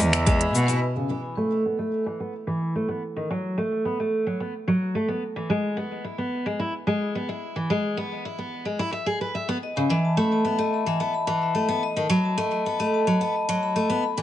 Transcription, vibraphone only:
Already playing: E5 G#5 B5
0.00 D#5
0.12 E6
0.25 E5
0.39 B5
0.53 G#5
0.67 B4
9.63 D#5
9.76 B5
9.90 E5
10.05 A5
10.19 B5
10.33 A5
10.45 E5
10.60 D#5
10.74 B5
10.87 E5
11.01 A5
11.14 B5
11.28 A5
11.43 E5
11.57 D#5
11.70 B5
11.83 D#5
11.97 A5
12.11 B5
12.25 A5
12.38 D#5
12.52 D#5
12.66 B5
12.80 D#5
12.94 A5
13.08 B5
13.21 A5
13.36 D#5
13.50 D#5
13.63 B5
13.76 D#5
13.89 A5
14.02 B5
14.17 G#5

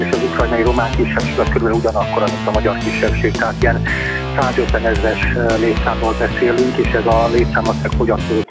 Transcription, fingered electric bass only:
0.13 E2
0.67 C3
0.94 D2
1.22 D2
1.48 D2
1.76 D2
2.02 A2
2.55 A#2
2.82 A1
3.08 A1
3.35 A1
3.62 A1
3.89 C2
4.42 B1
4.96 G2
5.23 A1
5.50 A1
5.78 B1
6.31 A1
6.85 B1
7.12 D2
7.39 D2
7.65 D2
7.92 D2
8.19 F2

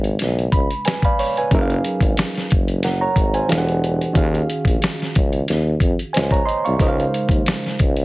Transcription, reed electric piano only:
Already playing: C#3 G#3 D4 B4 F5
0.52 B5
0.85 B4 G#5
1.05 D5 F5 B5
1.19 C#5
1.38 B4 G#5
1.51 F#3 C#4 D#4 G#4 A#4
1.55 E5
1.62 F5
2.84 A#4 F#5
3.01 C#5 A#5
3.34 C5 G#5
3.48 E3 D4 G4 A4 F5
3.57 F#5
4.13 D#3 C#4 F#4 G#4
4.17 F5
6.13 C5 G#5
6.32 C#5 A#5
6.46 D#5 C6
6.65 F5 C#6
6.78 C#3 G#3 D#4 A#4 C5
6.82 D#5
6.89 F5

